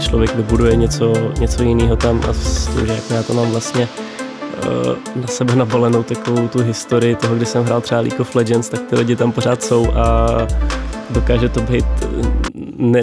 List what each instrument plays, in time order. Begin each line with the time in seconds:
Already playing: ambient pad C3 D3 F4, synth pluck E4 E5
0.06 808-style bass D2, kick, cross-stick, closed hi-hat
0.17 synth pluck D4 D5
0.27 synth pluck C4 C5, clap, closed hi-hat
0.49 808-style bass D2, synth pluck A3 A4, kick, closed hi-hat
0.55 closed hi-hat
0.61 closed hi-hat
0.66 closed hi-hat
0.71 808-style bass D3, synth pluck C4 C5, kick, closed hi-hat
0.93 synth pluck D4 D5
1.14 synth pluck C4 C5, closed hi-hat
1.36 808-style bass D2, kick, closed hi-hat
1.58 synth pluck A3 A4, closed hi-hat
1.80 808-style bass D2, synth pluck B3 B4, kick, closed hi-hat
2.01 clap, closed hi-hat
2.23 808-style bass D2, synth pluck A3 A4, kick, clap
2.45 808-style bass D2, synth pluck C4 C5, kick, closed hi-hat
2.56 cross-stick
2.67 synth pluck A3 A4, cross-stick, open hi-hat
2.78 clap
2.88 synth pluck E4 E5, closed hi-hat, downlifter
3.10 synth pluck D4 D5, closed hi-hat
3.32 closed hi-hat
3.43 synth pluck E4 E5, cross-stick
3.54 closed hi-hat
3.65 synth pluck D4 D5
3.75 synth pluck C4 C5, clap, closed hi-hat
3.97 synth pluck A3 A4, closed hi-hat
4.19 synth pluck C4 C5, closed hi-hat
4.41 synth pluck D4 D5
4.62 synth pluck C4 C5, closed hi-hat
4.84 closed hi-hat
5.06 synth pluck A3 A4, closed hi-hat
5.28 synth pluck B3 B4, closed hi-hat
5.49 clap, closed hi-hat
5.71 synth pluck A3 A4, clap
5.93 synth pluck C4 C5, closed hi-hat
6.14 synth pluck A3 A4, closed hi-hat
6.26 clap
6.36 synth pluck E4 E5, closed hi-hat
6.58 synth pluck D4 D5, closed hi-hat
6.80 closed hi-hat
6.91 synth pluck E4 E5, cross-stick
7.02 closed hi-hat
7.13 synth pluck D4 D5
7.23 synth pluck C4 C5, clap, closed hi-hat
7.44 synth pluck A3 A4, closed hi-hat
7.66 synth pluck C4 C5, closed hi-hat
7.89 synth pluck D4 D5
8.10 synth pluck C4 C5, closed hi-hat
8.32 closed hi-hat
8.39 closed hi-hat
8.46 closed hi-hat
8.54 synth pluck A3 A4, closed hi-hat
8.75 synth pluck B3 B4, closed hi-hat
8.97 clap, closed hi-hat
9.19 synth pluck A3 A4
9.41 synth pluck C4 C5, closed hi-hat
9.52 cross-stick
9.62 synth pluck A3 A4, cross-stick, open hi-hat
9.84 808-style bass A1, synth pluck E4 E5, kick, closed hi-hat
10.06 808-style bass A1, synth pluck D4 D5, kick, closed hi-hat
10.28 closed hi-hat
10.39 808-style bass C2, synth pluck E4 E5, cross-stick
10.49 808-style bass A1, kick, closed hi-hat
10.61 synth pluck D4 D5
10.71 synth pluck C4 C5, clap, closed hi-hat
10.93 synth pluck A3 A4, closed hi-hat
11.14 808-style bass A1, synth pluck C4 C5, kick, closed hi-hat
11.37 synth pluck D4 D5
11.58 synth pluck C4 C5, closed hi-hat
11.80 808-style bass A1, kick, closed hi-hat
12.01 synth pluck A3 A4, closed hi-hat
12.23 808-style bass A1, synth pluck B3 B4, kick, closed hi-hat
12.45 clap, closed hi-hat